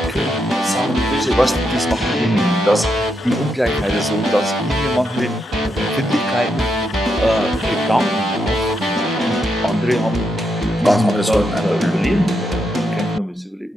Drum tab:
CC |----------------|x---------------|----------------|----------------|
RD |----------------|----------------|----------------|----------------|
HH |o---o---o---o---|----o---o---o---|o---o---o---o---|o---o---o---o---|
SD |----o-------oo--|----o-------o---|----o-------o---|----o-------o---|
BD |oo------o--o-o--|oo------o------o|oo------o------o|oo------o--o-o--|

CC |----------------|----------------|----------------|
RD |----------------|x-x-x-x-x-x-x-x-|x-x-x-x-x-x-x-x-|
HH |o---o---o-------|----------------|----------------|
SD |----o-------o-oo|----o-------o---|----o-------o---|
BD |oo------o-------|o-----o---o-----|o-----o---o-----|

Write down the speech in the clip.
sagen wir nicht böse, weißt du, das macht mich demütig, dass die Ungleichheit so und dass ich mir manchmal Empfindlichkeiten äh, Gedanken mache Mhm. und andere haben mit Ganz diesem Sorgen einfach, ne? Überleben, äh, kämpfen um das Überleben.